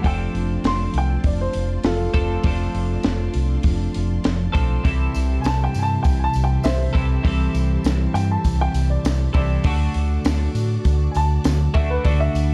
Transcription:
Already playing: string machine C6
0.01 fingered electric bass F1, clean electric guitar F3 A3 C4 D4 A4, string machine F4 D5 A5, upright piano F#5, kick, open hi-hat
0.06 clean electric guitar C5, upright piano G5
0.34 fingered electric bass F1, open hi-hat
0.64 fingered electric bass F1, upright piano C6, snare, open hi-hat
0.94 fingered electric bass C2, open hi-hat
0.98 upright piano G5
1.24 fingered electric bass F1, upright piano D5, kick, open hi-hat
1.41 upright piano C5
1.53 fingered electric bass F1, open hi-hat
1.84 fingered electric bass F1, upright piano F4 A4, snare, open hi-hat
2.14 fingered electric bass F1, clean electric guitar F3 A3 C4 D4 A4 C5, kick, open hi-hat
2.43 fingered electric bass F1, clean electric guitar F3 A3 C4 D4 A4 C5, kick, open hi-hat
2.74 fingered electric bass F1, open hi-hat
3.03 fingered electric bass F1, snare, open hi-hat
3.34 fingered electric bass C2, open hi-hat
3.63 fingered electric bass F1, kick, open hi-hat
3.94 fingered electric bass F1, open hi-hat
4.24 fingered electric bass F1, snare, open hi-hat
4.53 fingered electric bass B1, clean electric guitar F3 A3 C4 D4 A4 C5, kick, open hi-hat
4.83 fingered electric bass C2, clean electric guitar C3 E3 G3 C4 E4 A4, string machine G4 E5, kick, open hi-hat
5.14 fingered electric bass C2, open hi-hat, tambourine
5.41 fingered electric bass C2, upright piano G#5, tambourine
5.45 upright piano A5, snare, open hi-hat
5.64 upright piano G5
5.74 fingered electric bass G2, open hi-hat, tambourine
5.78 upright piano G#5
5.83 upright piano A5
6.03 fingered electric bass C2, upright piano G5, kick, open hi-hat, tambourine
6.19 upright piano G#5
6.24 upright piano A5
6.33 fingered electric bass C2, open hi-hat, tambourine
6.44 upright piano G5
6.63 fingered electric bass C2, upright piano C5 E5, snare, open hi-hat, tambourine
6.93 fingered electric bass C2, clean electric guitar C3 E3 G3 C4 E4 A4, kick, open hi-hat
7.23 fingered electric bass C2, clean electric guitar C3 E3 G3 C4 E4 A4, kick, open hi-hat
7.54 fingered electric bass C2, open hi-hat, tambourine
7.84 fingered electric bass C2, snare, open hi-hat, tambourine
8.14 fingered electric bass G2, upright piano G5, open hi-hat, tambourine
8.31 upright piano A5
8.44 fingered electric bass C2, kick, open hi-hat, tambourine
8.61 upright piano G5
8.74 fingered electric bass C2, open hi-hat, tambourine
8.90 upright piano D5
9.04 fingered electric bass C2, snare, open hi-hat, tambourine
9.34 fingered electric bass C2, clean electric guitar C3 E3 G3 C4 E4 A4, upright piano D5, kick, open hi-hat
9.64 fingered electric bass D2, clean electric guitar D3 A3 D4 F#4 A4, string machine F#4 D5 D6, kick, open hi-hat
9.94 fingered electric bass D2, open hi-hat
10.25 fingered electric bass D2, snare, open hi-hat, tambourine
10.54 fingered electric bass A2, open hi-hat, tambourine
10.85 fingered electric bass D2, kick, open hi-hat, tambourine
11.11 upright piano G#5, tambourine
11.15 fingered electric bass D2, upright piano A5, open hi-hat
11.44 fingered electric bass D2, snare, open hi-hat, tambourine
11.74 fingered electric bass D2, clean electric guitar D3 A3 D4 F#4 A4, upright piano E5, kick, open hi-hat
11.90 upright piano B4
12.03 fingered electric bass D2, clean electric guitar D3 A3 D4 F#4 A4, upright piano D5, string machine B5, kick, open hi-hat, tambourine
12.20 upright piano E5
12.34 fingered electric bass D2, open hi-hat, tambourine

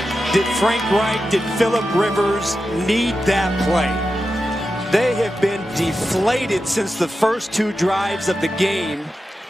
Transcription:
Already playing: double bass section D2, harp D3 A3 D4 F#4 A4 D5 A5, french horn section A3 D4, viola section D4 F#4
0.02 cello section B3, bassoon B3, oboe B4, harp F#5, violin section B5, flute section B5
0.23 harp D5
0.43 harp F#4
0.80 double bass section C#2, harp C#3, french horn section A3 E4, cello section A3, viola section E4 A4, oboe A4, flute section A5, violin section A5
0.99 cello section G3, harp G3, oboe G4, violin section G5, flute section G5
1.18 cello section F#3, harp A3, oboe F#4, flute section F#5, violin section F#5
1.36 cello section A3, harp E4, oboe A4, flute section A5, violin section A5
1.55 cello section G3, bassoon A3, french horn section A3 E4, oboe G4, harp A4, violin section G5, flute section G5
1.93 bassoon G3, harp E5
2.13 harp A5
2.31 bassoon E3, harp E5
2.50 harp A4
2.68 bassoon F#3, harp E4
2.87 harp A3
3.04 double bass section C2, harp C3, cello section F#3, french horn section A3 D4, bassoon A3, viola section D4, oboe F#4, flute section F#5, violin section F#5
3.26 harp F#3
3.44 harp A3, bassoon B3
3.64 harp D4
3.81 bassoon A3, harp A4
4.01 harp D4
4.19 cello section A3, bassoon C4, oboe A4, violin section A5, flute section A5
4.58 double bass section A#1, harp A#2, cello section F#3, french horn section G3 D4, bassoon D4, oboe F#4, viola section G4, violin section F#5, flute section F#5
4.78 harp A#3
5.18 harp A#3
5.36 double bass section A1, timpani A2, harp A2, cello section F#3, french horn section A3 C#4, bassoon C#4, viola section C#4 A4, oboe F#4, violin section F#5, flute section F#5
5.57 harp E3
5.77 harp C#4
5.97 harp E4
6.15 cello section E3, french horn section A3 C#4, oboe E4, harp A4, violin section E5, flute section E5
6.37 harp C#5
6.57 harp E5
6.77 harp A5
6.97 harp E5
7.17 harp C#5
7.36 harp E4
7.55 harp C#4
7.74 double bass section F#1, harp F#2, cello section A3, french horn section A3 D4, viola section D4, bassoon D4, oboe A4, flute section A5, violin section A5
7.95 harp F#3
8.15 harp D4
8.35 harp F#4
8.53 bassoon A3, harp A4
8.73 harp D5
8.91 oboe C#5, flute section C#6

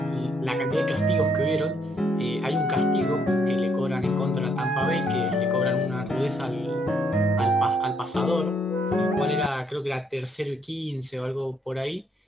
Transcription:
Already playing: nylon-string guitar C#3 E3 B3 D#4
0.48 flute B4
0.71 nylon-string guitar E3 B3 D#4, flute C#5
0.95 nylon-string guitar G#2, flute D#5
1.21 nylon-string guitar E3 B3 D#4
1.97 nylon-string guitar E3 G#3 C#4 F#4
2.51 flute F#5
2.76 nylon-string guitar G#3 C#4 F#4
3.01 nylon-string guitar B2, flute E5
3.26 nylon-string guitar G3 C#4 F#4, flute C#5
4.03 nylon-string guitar D3 F#3 A3 C#4
4.56 flute G#5
4.81 nylon-string guitar F#3 A3 C#4
5.06 nylon-string guitar A2, flute F#5
5.32 nylon-string guitar F#3 A3, flute D5
6.09 nylon-string guitar C#3 E3 B3 D#4
6.62 flute B4
6.87 nylon-string guitar E3 B3 D#4, flute C#5
7.12 nylon-string guitar G#2, flute D#5
7.38 nylon-string guitar C4 F4 A#4, flute G5
8.14 nylon-string guitar F#3 B3 E4 A4
8.69 flute B4
8.91 nylon-string guitar G#3 D#4 F#4, flute C#5
9.12 flute G#5
9.17 nylon-string guitar E3, flute F#5

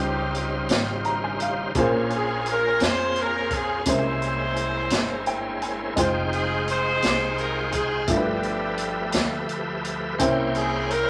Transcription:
Already playing: upright bass C#2, grand piano C#3 G3 C4 D#4 F4 C5, tonewheel organ C#3 G3 D#4 F4 C5, horn section C4 D#4 G4
0.00 closed hi-hat
0.35 closed hi-hat
0.69 upright bass G#1, snare, closed hi-hat
1.05 grand piano A#5, closed hi-hat
1.24 grand piano G#5
1.40 grand piano F5, closed hi-hat
1.75 upright bass A#1, grand piano A#2 A#3 C#4 F4 G#4, tonewheel organ A#3 C#4 F4 G#4 C5, kick, closed hi-hat
1.79 grand piano C5
2.10 closed hi-hat
2.15 horn section G#4
2.46 closed hi-hat
2.51 horn section A#4
2.80 upright bass F2, snare, closed hi-hat
2.85 horn section C5
3.16 closed hi-hat
3.21 horn section A#4
3.51 horn section G#4, kick, closed hi-hat
3.86 upright bass C2, grand piano C3 G#3 A#3 C#4 E4 C5, tonewheel organ G#3 A#3 C#4 D#4 C5, kick, closed hi-hat
3.91 horn section E4 G4 C5, tonewheel organ E4
4.22 closed hi-hat
4.56 closed hi-hat
4.90 upright bass G1, snare, closed hi-hat
5.26 grand piano G5, closed hi-hat
5.62 grand piano G#5, closed hi-hat
5.96 upright bass F1, grand piano G#3 D#4 F4 C5 G5, tonewheel organ G#3 D#4 F4 C5 G5, kick, closed hi-hat
6.33 horn section G#4, closed hi-hat
6.68 horn section D#4 G#4 C5, closed hi-hat
7.02 upright bass C2, snare, closed hi-hat
7.38 horn section A#4, closed hi-hat
7.72 horn section G#4, kick, closed hi-hat
8.07 upright bass G1, grand piano G2 A3 E4 F4 G4, tonewheel organ F3 A3 G4 A4 E5, horn section B3 D4, kick, closed hi-hat
8.11 horn section G4, grand piano A#4, tonewheel organ B4
8.17 grand piano B4
8.43 closed hi-hat
8.78 closed hi-hat
9.12 upright bass D2, snare, closed hi-hat
9.49 closed hi-hat
9.85 closed hi-hat
10.18 upright bass C2, grand piano C3 A#3 C#4 E4 C5 G5, tonewheel organ A#3 C#4 E4 C5 G5, kick, closed hi-hat
10.55 horn section G#4, closed hi-hat
10.91 horn section A#4, closed hi-hat

